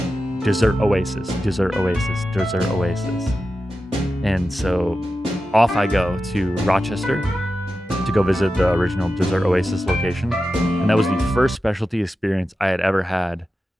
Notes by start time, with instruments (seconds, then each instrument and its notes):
Already playing: fingered electric bass C2, steel-string acoustic guitar C3 E3 G3 C4 E4
0.39 clean electric guitar A4, snare
0.51 snare
0.62 fingered electric bass C2, steel-string acoustic guitar C3, kick, snare
1.05 snare
1.28 fingered electric bass B1, steel-string acoustic guitar B2, snare, hi-hat pedal
1.72 clean electric guitar B4, snare
1.94 fingered electric bass A1, steel-string acoustic guitar A2, clean electric guitar C#5, kick, snare
2.37 clean electric guitar E5, snare
2.60 fingered electric bass A1, steel-string acoustic guitar E3 A3 C#4 E4, snare, hi-hat pedal
3.03 steel-string acoustic guitar C#4 E4, snare
3.26 fingered electric bass B1, steel-string acoustic guitar B2, kick, snare
3.69 snare
3.92 fingered electric bass C#2, steel-string acoustic guitar C#3, snare, hi-hat pedal
4.36 snare
4.58 fingered electric bass D2, steel-string acoustic guitar D3, kick, snare
5.02 snare
5.25 steel-string acoustic guitar D3 A3 D4 F4, snare, hi-hat pedal
5.68 steel-string acoustic guitar D4 F4, clean electric guitar A4, snare
5.90 fingered electric bass B1, steel-string acoustic guitar A2, kick, snare
6.34 snare
6.56 fingered electric bass A1, steel-string acoustic guitar D3 A3 D4 F4, snare, hi-hat pedal
7.01 clean electric guitar B4, snare
7.23 fingered electric bass G1, steel-string acoustic guitar G3, clean electric guitar B4, kick, snare
7.67 snare
7.89 fingered electric bass B1, steel-string acoustic guitar G3 B3 E4, clean electric guitar G4, snare, hi-hat pedal
8.32 steel-string acoustic guitar B3 E4, clean electric guitar A4, snare
8.55 fingered electric bass A1, steel-string acoustic guitar D3, clean electric guitar B4, kick, snare
8.99 snare
9.21 fingered electric bass G1, steel-string acoustic guitar G3 B3 E4, snare, hi-hat pedal
9.64 steel-string acoustic guitar B3 E4, snare
9.88 fingered electric bass F1, steel-string acoustic guitar F2, clean electric guitar C5 G5, kick, snare
10.09 snare
10.31 clean electric guitar D5 F5, snare
10.42 snare
10.54 steel-string acoustic guitar F3 A3 C4 F4, kick, snare, hi-hat pedal
10.80 clean electric guitar E5
10.97 steel-string acoustic guitar C4 F4, clean electric guitar B4 D5, snare
11.19 fingered electric bass C2, steel-string acoustic guitar C3, kick, snare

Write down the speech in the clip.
Desert Oasis, Desert Oasis, Desert Oasis. And so off I go to Rochester to go visit the original Desert Oasis location. And that was the first specialty experience I had ever had.